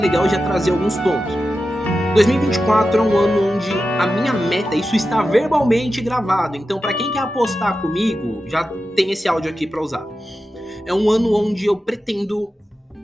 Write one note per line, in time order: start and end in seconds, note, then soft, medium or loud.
0.00 1.01 D2 medium
0.00 0.62 A3 medium
0.00 1.86 A4 loud
0.00 0.63 F#5 loud
0.00 5.55 F#5 medium
0.00 1.85 A5 medium
0.00 1.82 D6 medium
0.04 1.83 D3 medium
0.04 1.85 B3 medium
0.32 0.63 D4 medium
0.63 1.25 A3 medium
0.63 1.83 B3 soft
0.63 1.24 D4 medium
0.63 1.83 D4 soft
0.63 0.93 F#4 medium
0.63 1.83 F#4 medium
0.94 1.25 F#4 medium
0.94 1.29 F#5 loud
1.24 1.74 D2 medium
1.24 1.53 D4 medium
1.24 2.48 F#4 medium
1.24 1.58 A4 medium
1.55 1.92 D4 medium
1.55 2.18 A#4 medium
1.84 2.85 F#2 loud
1.84 3.70 E3 medium
1.84 3.67 F#3 medium
1.84 3.67 F#4 medium
1.84 3.69 A#4 medium
1.84 3.69 E5 medium
1.84 3.69 C#6 medium
2.16 2.46 C#4 medium
2.16 2.32 B4 medium
2.34 2.50 B4 medium
2.46 3.08 A#3 medium
2.46 3.08 C#4 medium
2.46 3.67 E4 soft
2.46 3.67 F#4 soft
2.46 2.77 F#4 medium
2.46 3.68 A#4 medium
2.46 3.09 C#5 medium
2.78 3.10 F#4 medium
3.08 3.58 A#2 medium
3.08 3.70 A#3 medium
3.08 3.40 C#4 medium
3.08 3.78 F#4 medium
3.08 3.38 C#5 medium
3.41 4.92 D5 medium
3.70 4.71 B2 medium
3.70 4.32 A3 medium
3.70 5.55 B3 medium
3.70 5.23 F#4 medium
3.70 5.57 A4 medium
3.70 5.57 D5 medium
3.70 5.58 B5 medium
4.02 4.32 D4 medium
4.33 4.95 A3 medium
4.33 4.95 D4 medium
4.33 4.63 F#4 medium
4.33 5.55 A4 soft
4.33 5.55 B4 soft
4.33 5.27 D5 soft
4.64 4.96 F#4 medium
4.64 4.80 A5 medium
4.81 4.96 G5 medium
4.96 5.46 D3 medium
4.96 5.65 A3 medium
4.96 5.26 D4 medium
4.96 5.66 F#4 medium
4.96 5.11 F#5 medium
5.12 5.27 E5 medium
5.27 5.65 D4 soft
5.27 5.57 D5 medium
5.60 7.42 B2 soft
6.22 6.82 D4 soft
6.22 6.83 F#4 soft
6.22 6.83 B4 soft
6.84 7.44 D4 soft
6.84 7.44 F#4 soft
6.84 7.45 B4 soft
6.84 7.44 D5 medium
7.45 9.27 F#2 soft
7.45 8.95 C#5 medium
8.08 8.68 C#4 soft
8.08 8.68 F#4 soft
8.08 8.68 A#4 soft
8.69 9.29 C#4 soft
8.69 9.29 F#4 soft
8.69 9.29 A#4 soft
9.31 11.12 E2 medium
9.92 10.52 E4 soft
9.92 10.52 G4 soft
9.92 10.53 B4 soft
10.54 11.14 E4 soft
10.54 11.14 G4 soft
10.54 11.14 B4 soft
11.16 11.79 F#2 soft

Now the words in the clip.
legal já trazer alguns pontos. 2024 é um ano onde a minha meta, isso está verbalmente gravado. Então, para quem quer apostar comigo, já tem esse áudio aqui para usar. É um ano onde eu pretendo